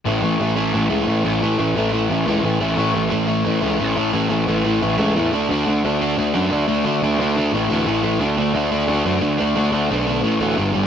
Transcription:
<<
  \new Staff \with { instrumentName = "Overdriven electric guitar" } { \clef bass \time 4/4 \key d \major \tempo 4 = 177 <a, e a>8 <a, e a>8 <a, e a>8 <a, e a>8 <a, e a>8 <a, e a>8 <a, e a>8 <a, e a>8 | <a, e a>8 <a, e a>8 <a, e a>8 <a, e a>8 <a, e a>8 <a, e a>8 <a, e a>8 <a, e a>8 | <a, e a>8 <a, e a>8 <a, e a>8 <a, e a>8 <a, e a>8 <a, e a>8 <a, e a>8 <a, e a>8 | <a, e a>8 <a, e a>8 <a, e a>8 <a, e a>8 <a, e a>8 <a, e a>8 <a, e a>8 <d a d'>8 |
<d a d'>8 <d a d'>8 <d a d'>8 <d a d'>8 <d a d'>8 <d a d'>8 <d a d'>8 <d a d'>8 | <d a d'>8 <d a d'>8 <d a d'>8 <d a d'>8 <a, e a>8 <a, e a>8 <a, e a>8 <a, e a>8 | <d a d'>8 <d a d'>8 <d a d'>8 <d a d'>8 <d a d'>8 <d a d'>8 <d a d'>8 <d a d'>8 | <d a d'>8 <d a d'>8 <d a d'>8 <d a d'>8 <a, e a>8 <a, e a>8 <g, d g>8 <g, d g>8 | }
  \new Staff \with { instrumentName = "Picked electric bass" } { \clef bass \time 4/4 \key d \major a,,8 a,,8 a,,4 a,,8 cis,8 a,,8 a,,8 | a,,8 a,,8 a,,4 a,,8 cis,8 a,,8 a,,8 | a,,8 a,,8 a,,4 a,,8 cis,8 a,,8 a,,8 | a,,8 a,,8 a,,4 a,,8 cis,8 e,8 d,8 |
d,8 d,8 d,4 d,8 fis,8 d,8 d,8 | d,8 d,8 d,4 a,,8 d,8 a,,8 a,,8 | d,8 d,8 d,4 d,8 fis,8 d,8 d,8 | d,8 d,8 b,,4 a,,8 d,8 g,,8 g,,8 | }
>>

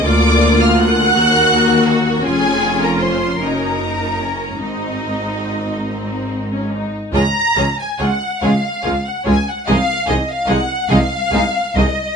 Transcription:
<<
  \new Staff \with { instrumentName = "Violin section" } { \time 6/8 \key des \major \tempo 4. = 48 d'''8. f'''16 ges'''4. ges''8 | aes''8. bes''16 c'''8 bes''4. | ees''2~ ees''8 r8 | bes''8. aes''16 ges''8 f''8. ges''16 aes''16 ges''16 |
f''8 ees''16 f''16 ges''8 f''4 ees''8 | }
  \new Staff \with { instrumentName = "Violin section" } { \time 6/8 \key des \major d''8. f''16 ges''4. ges'8 | aes'8. bes'16 c''8 bes'4. | ees'2~ ees'8 r8 | <aes' des''>8 <aes' des''>8 <aes' des''>8 <aes' des''>8 <aes' des''>8 <aes' des''>8 |
<aes' ees''>8 <aes' ees''>8 <aes' ees''>8 <aes' ees''>8 <aes' ees''>8 <aes' ees''>8 | }
  \new Staff \with { instrumentName = "Viola section" } { \time 6/8 \key des \major << { f'4. ges'4. | f'4. ees'4. | ees'4. c'8. des'16 ees'8 | f'8 f'8 f'8 f'8 f'8 f'8 |
ees'8 ees'8 ees'8 ees'8 ees'8 ees'8 | } \\ { bes4. bes4. | des'4. des'8 ees'8 des'8 | c'4. r4. | aes8 aes8 aes8 aes8 aes8 aes8 |
aes8 aes8 aes8 aes8 aes8 aes8 | } >> }
  \new Staff \with { instrumentName = "Cello section" } { \clef bass \time 6/8 \key des \major d,4. ees,4. | f,4. ges,4. | aes,2~ aes,8. r16 | des,8 des,8 des,8 des,8 des,8 des,8 |
c,8 c,8 c,8 c,8 c,8 c,8 | }
  \new Staff \with { instrumentName = "Double bass section" } { \clef bass \time 6/8 \key des \major d,4. ees,4. | f,,4. ges,,4. | aes,,2~ aes,,8. r16 | des,8 des,8 des,8 des,8 des,8 des,8 |
c,8 c,8 c,8 c,8 c,8 c,8 | }
>>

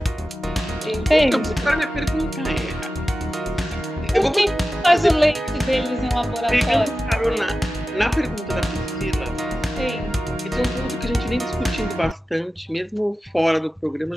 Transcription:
<<
  \new Staff \with { instrumentName = "Electric grand piano" } { \time 4/4 \key ees \minor \tempo 4 = 119 <f' ges' bes' ees''>16 r8 <f' ges' bes' ees''>8 <f' ges' bes' ees''>16 r8 <f' ges' bes' ges''>8 <f' ges' bes' ees''>8. <f' ges' bes' f''>8. | <f' ges' bes' ees''>16 r8 <f' ges' bes' ees''>8 <f' ges' bes' ees''>16 r8 <f' ges' bes' ges''>8 <f' ges' bes' ees''>8. <f' ges' bes' f''>8. | <ees' aes' ces'' ees''>16 r8 <ees' aes' ces'' ees''>8 <ees' aes' ces'' ees''>16 r8 <ees' aes' ces'' ges''>8 <ees' aes' ces'' ees''>8. <ees' aes' ces'' f''>8. | <ees' aes' ces'' ees''>16 r8 <ees' aes' ces'' ees''>8 <ees' aes' ces'' ees''>16 r8 <ees' aes' ces'' ges''>8 r16 <ees' aes' ces'' ees''>8. <ees' aes' ces'' ees''>8 |
<f' ges' bes' ees''>16 r8 <f' ges' bes' ees''>8 <f' ges' bes' ees''>16 r8 <f' ges' bes' ges''>8 <f' ges' bes' ees''>8. <f' ges' bes' f''>8. | <f' ges' bes' ees''>16 r8 <f' ges' bes' ees''>8 <f' ges' bes' ees''>16 r8 <f' ges' bes' ges''>8 <f' ges' bes' ees''>8. <f' ges' bes' f''>8. | }
  \new Staff \with { instrumentName = "Analog synth pad" } { \time 4/4 \key ees \minor << { <ees ges bes' f''>1~ | <ees ges bes' f''>1 | <ces' aes'>1~ | <ces' aes'>1 |
<ees ges bes' f''>1~ | <ees ges bes' f''>1 | } \\ { ees'1~ | ees'1~ | ees'1~ | ees'1~ |
ees'1~ | ees'1 | } >> }
  \new Staff \with { instrumentName = "Analog synth bass" } { \clef bass \time 4/4 \key ees \minor r16 ees,,16 r16 ees,,16 r16 ees,,16 r16 ees,,16 r16 ees,,16 r16 ees,,16 r16 ees,,16 r16 ees,,16 | r16 ees,,16 r16 ees,,16 r16 ees,,16 r16 ees,,16 r16 ees,,16 r16 ees,,16 r16 ees,,16 r16 ees,,16 | r16 aes,,16 r16 aes,,16 r16 aes,,16 r16 aes,,16 r16 aes,,16 r16 aes,,16 r16 aes,,16 r16 aes,,16 | r16 aes,,16 r16 aes,,16 r16 aes,,16 r16 aes,,16 r16 aes,,16 r16 aes,,16 r16 aes,,16 r16 aes,,16 |
r16 ees,,16 r16 ees,,16 r16 ees,,16 r16 ees,,16 r16 ees,,16 r16 ees,,16 r16 ees,,16 r16 ees,,16 | r16 ees,,16 r16 ees,,16 r16 ees,,16 r16 ees,,16 r16 ees,,16 r16 ees,,16 r16 ees,,16 r16 ees,,16 | }
  \new DrumStaff \with { instrumentName = "Drums" } \drummode { \time 4/4 <hh bd>16 hh16 hh16 hh16 <hh bd sn>16 hh16 hh16 hh16 <hh bd>16 hh16 hh16 hh16 <hh bd sn>16 hh16 hh8 | <hh bd>16 hh16 hh16 hh16 <hh bd sn>16 hh16 hh16 hh16 <hh bd>16 hh16 hh16 hh16 <hh bd sn>16 hh16 hh8 | <hh bd>16 hh16 hh16 hh16 <hh bd sn>16 hh16 hh16 hh16 <hh bd>16 hh16 hh16 hh16 <hh bd sn>16 hh16 hh8 | <hh bd>16 hh16 hh16 hh16 <hh bd sn>16 hh16 hh16 hh16 <hh bd>16 hh16 hh16 hh16 <hh bd sn>16 hh16 hh8 |
<hh bd>16 hh16 hh16 hh16 <hh bd sn>16 hh16 hh16 hh16 <hh bd>16 hh16 hh16 hh16 <hh bd sn>16 hh16 hh8 | <hh bd>16 hh16 hh16 hh16 <hh bd sn>16 hh16 hh16 hh16 <hh bd>16 hh16 hh16 hh16 <hh bd sn>16 hh16 hh8 | }
>>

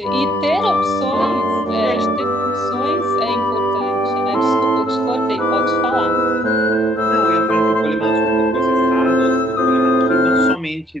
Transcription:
<<
  \new Staff \with { instrumentName = "Flute" } { \time 4/4 \key g \major \tempo 4 = 114 b''4 d'''4 c'''4 d'''4 | e'''4 d'''4 b''8 b''8 g''4 | c'''4 e'''4 d'''4 e'''4 | fis'''8 r8 e'''4 c'''8 c'''8 a''4 |
\key f \major c'''4 e'''4 ees'''4 f'''4 | }
  \new Staff \with { instrumentName = "Oboe" } { \time 4/4 \key g \major d''8 d''8 d''8 d''8 d''8 d''8 d''8 d''8 | d''8 d''8 d''8 d''8 d''8 d''8 d''8 d''8 | a'8 a'8 a'8 a'8 b'8 b'8 b'8 b'8 | c''8 c''8 c''8 c''8 c''8 c''8 c''8 c''8 |
\key f \major c''2 c''4 c''4 | }
  \new Staff \with { instrumentName = "Clarinet" } { \time 4/4 \key g \major d'8 d'8 d'8 d'8 d'8 d'8 d'8 d'8 | g'8 g'8 g'8 g'8 g'8 g'8 g'8 g'8 | e'8 e'8 e'8 e'8 e'8 e'8 e'8 e'8 | e'8 e'8 e'8 e'8 e'8 e'8 e'8 e'8 |
\key f \major f'2 f'4 f'8 ees'8 | }
  \new Staff \with { instrumentName = "French horn" } { \time 4/4 \key g \major g8 g8 g8 g8 a8 a8 a8 a8 | b8 b8 b8 b8 b8 b8 b8 b8 | c'8 c'8 c'8 c'8 b8 b8 b8 b8 | a8 a8 a8 a8 a8 a8 a8 a8 |
\key f \major c'2 c'4 c'4 | }
  \new Staff \with { instrumentName = "Bassoon" } { \clef bass \time 4/4 \key g \major g,4 g,4 fis,4 fis,4 | g,4 g,4 g,4 g,4 | a,4 a,4 gis,4 gis,4 | a,4 a,4 a,4 a,4 |
\key f \major a,2 a,2 | }
>>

